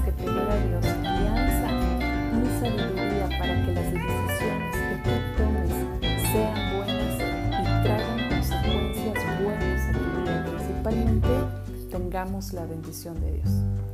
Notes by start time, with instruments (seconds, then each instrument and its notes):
Already playing: upright bass C2
0.17 upright bass B1, steel-string acoustic guitar D3 A3 C4 F#4 A4
0.35 honky-tonk piano C4 D4 E4 F#4 A4
0.49 upright bass A1, steel-string acoustic guitar D3 A3 C4 F#4 A4
0.82 upright bass G1, steel-string acoustic guitar D3 F3 B3 D4 G4, honky-tonk piano B3 D4 F4 G4 A4, clarinet D4, electric slide guitar D5 F5
1.04 clarinet D4, electric slide guitar E5 G5
1.15 upright bass F1, steel-string acoustic guitar D3 F3 B3 D4 G4
1.36 clarinet D4, electric slide guitar D5 F5
1.47 upright bass A1, steel-string acoustic guitar D3 F3 B3 D4 G4
1.68 clarinet B3, electric slide guitar C5 E5
1.80 upright bass B1, steel-string acoustic guitar D3 F3 B3 D4 G4
2.01 clarinet D4, electric slide guitar D5 F5
2.13 upright bass G1, steel-string acoustic guitar D3 F3 A#3 D4 G4
2.32 honky-tonk piano A#3 D4 F4 G4 A#4
2.44 upright bass A1, steel-string acoustic guitar D3 F3 A#3 D4 G4
2.64 clarinet A#3, electric slide guitar C5 E5
2.77 upright bass A#1, steel-string acoustic guitar D3 F3 A#3 D4 G4, clarinet A#3, electric slide guitar A#4 D5
2.97 honky-tonk piano A#3 D4 F4 G4 A#4, clarinet D4, electric slide guitar D5 F5
3.09 upright bass C2, steel-string acoustic guitar D3 F3 A#3 D4 G4
3.30 clarinet E4, electric slide guitar E5 G5
3.43 upright bass D2, steel-string acoustic guitar D3 A3 C4 F#4 A4, clarinet C4, electric slide guitar C5 E5
3.75 upright bass E2, steel-string acoustic guitar D3 A3 C4 F#4 A4
3.96 pedal steel guitar B4
4.07 upright bass F#2, steel-string acoustic guitar D3 A3 C4 F#4 A4, honky-tonk piano C4 D4 E4 F#4 A4
4.29 pedal steel guitar D5
4.38 upright bass E2, steel-string acoustic guitar D3 A3 C4 F#4 A4, honky-tonk piano C4 D4 E4 F#4 B4, pedal steel guitar B4
4.60 pedal steel guitar B4
4.72 upright bass D2, steel-string acoustic guitar D3 A3 C4 F#4 A4, pedal steel guitar A4
4.94 pedal steel guitar A4
5.04 upright bass F#2, steel-string acoustic guitar D3 A3 C4 F#4 A4
5.36 upright bass D2, steel-string acoustic guitar D3 A3 C4 F#4 A4, honky-tonk piano C4 D4 E4 F#4 A4
5.69 upright bass B1, steel-string acoustic guitar D3 A3 C4 F#4 A4, honky-tonk piano C4 D4 E4 F#4 A4
6.02 upright bass A1, steel-string acoustic guitar E3 G3 C#4 E4 A4, honky-tonk piano B3 C#4 E4 G4 A4, clarinet E4, electric slide guitar E5 G5
6.23 clarinet E4, electric slide guitar F#5 A5
6.35 upright bass G1, steel-string acoustic guitar E3 G3 C#4 E4 A4
6.55 clarinet C#4, electric slide guitar D5 F#5
6.66 upright bass A1, steel-string acoustic guitar E3 G3 C#4 E4 A4
6.87 clarinet B3, electric slide guitar C#5 E5
6.99 upright bass B1, steel-string acoustic guitar E3 G3 C#4 E4 A4
7.19 honky-tonk piano B3 D4 F4 G4 A4, clarinet D4, electric slide guitar D5 F5
7.31 upright bass G1, steel-string acoustic guitar D3 F3 B3 D4 G4
7.52 clarinet E4, electric slide guitar E5 G5, muted upright bass stroke
7.63 upright bass A1, steel-string acoustic guitar D3 F3 B3 D4 G4, clarinet D4, electric slide guitar D5 F5
7.84 honky-tonk piano B3 D4 F4 G4 A4, clarinet B3, electric slide guitar C5 E5
7.97 upright bass B1, steel-string acoustic guitar D3 F3 B3 D4 G4, clarinet A3, electric slide guitar B4 D5
8.16 clarinet B3, electric slide guitar C5 E5
8.30 upright bass C2, steel-string acoustic guitar D3 F3 B3 D4 G4, clarinet D4, electric slide guitar D5 F5
8.49 clarinet E4, electric slide guitar E5 G5
8.61 upright bass D2, steel-string acoustic guitar D3 A3 C4 F#4 A4, clarinet A3, electric slide guitar A4 D5
8.95 upright bass F#2, steel-string acoustic guitar D3 A3 C4 F#4 A4
9.15 honky-tonk piano C4 D4 E4 F#4 A4, pedal steel guitar B4
9.28 upright bass E2, steel-string acoustic guitar D3 A3 C4 F#4 A4, pedal steel guitar F#4
9.48 pedal steel guitar A4
9.60 upright bass C2, steel-string acoustic guitar D3 A3 C4 F#4 A4
9.92 upright bass D2, steel-string acoustic guitar D3 A3 C4 F#4 A4, honky-tonk piano C#4 D#4 F4 G4 A#4, pedal steel guitar F#4
10.06 clarinet G3, electric slide guitar C5
10.12 honky-tonk piano C4 D4 E4 F#4 A4
10.25 upright bass E2, steel-string acoustic guitar D3 A3 C4 F#4 A4, pedal steel guitar E4
10.44 honky-tonk piano C4 D4 E4 F#4 B4, pedal steel guitar D4
10.57 upright bass D2, steel-string acoustic guitar D3 A3 C4 F#4 A4
10.90 upright bass C2, steel-string acoustic guitar D3 A3 C4 F#4 A4
11.22 upright bass D2, steel-string acoustic guitar D3 A3 C4 F#4 A4, honky-tonk piano C4 D4 E4 F#4 A4, pedal steel guitar D4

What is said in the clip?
que pedir a Dios guianza y sabiduría para que las decisiones que tú tomes sean buenas y traigan consecuencias buenas a tu vida y principalmente tengamos la bendición de Dios.